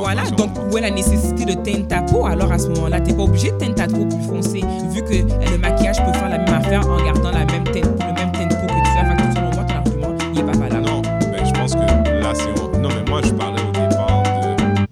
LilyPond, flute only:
\new Staff \with { instrumentName = "Flute" } { \time 4/4 \key g \major \tempo 4 = 177 r1 | r1 | r1 | r1 |
r8 e''4 fis''8 g''8 e''4 d''8 | c''4. r2 r8 | r8 e''4 a''4 g''4 f''8~ | f''4. r2 r8 |
r8 e''4 fis''8 g''8 e''4 d''8 | c''4. r2 r8 | r8 e''4 fis''4. g''4 | }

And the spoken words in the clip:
voilà, donc où est la nécessité de teindre ta peau? Alors à ce moment-là, t'es pas obligé de teindre ta peau plus foncée, vu que le maquillage peut faire la même affaire en gardant la même teinte, le même teint de peau que tu as. Fait que selon moi, ton argument, il est pas valable. Non, ben, je pense que là, si on. Non, mais moi, je parlais au départ de,